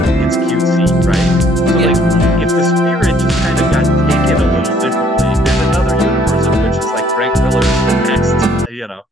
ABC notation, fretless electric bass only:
X:1
M:4/4
L:1/16
Q:"Swing 16ths" 1/4=111
K:Ddor
V:1 name="Fretless electric bass" clef=bass
D,, z4 z C,,8 A,,,2- | A,,,2 z4 C,,4- C,, D,,4- D,, | F,, z4 z C,,8 F,,,2- | F,,,2 z4 C,,4- C,, z F,,,4 |]